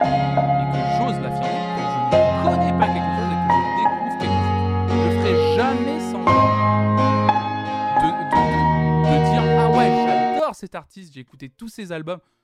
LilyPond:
<<
  \new Staff \with { instrumentName = "Upright piano" } { \time 3/4 \key aes \mixolydian \tempo 4 = 86 f''8 f''2 r8 | ees''8 f''8 aes''4 bes''8 aes''8~ | aes''2 r4 | c'''4. aes''4 aes''8 |
bes''2~ bes''8 r8 | }
  \new Staff \with { instrumentName = "Twelve-string acoustic guitar" } { \time 3/4 \key aes \mixolydian <des f aes des' aes'>4 <f aes des' aes'>4 <f aes des' aes'>8 <aes des' aes'>8 | <f, c f aes c' aes'>4 <f aes c' aes'>8 <f aes c' aes'>8 <f aes c' aes'>4 | <ges bes des' aes'>4 <ges bes des' aes'>8 <bes des' aes'>8 <ges bes des' aes'>4 | <aes, ees aes c' ees' aes'>4 <aes c' ees' aes'>8 <aes c' ees' aes'>8 <aes c' ees' aes'>4 |
<ees bes ees' ges'>4 <ees bes ees' ges'>8 <bes ees' ges'>8 <ees bes ees' ges'>8 <bes ees' ges'>8 | }
  \new Staff \with { instrumentName = "Upright bass" } { \clef bass \time 3/4 \key aes \mixolydian des,2 r4 | f,2 r4 | ges,2 r4 | aes,2 r4 |
ees,2 r4 | }
>>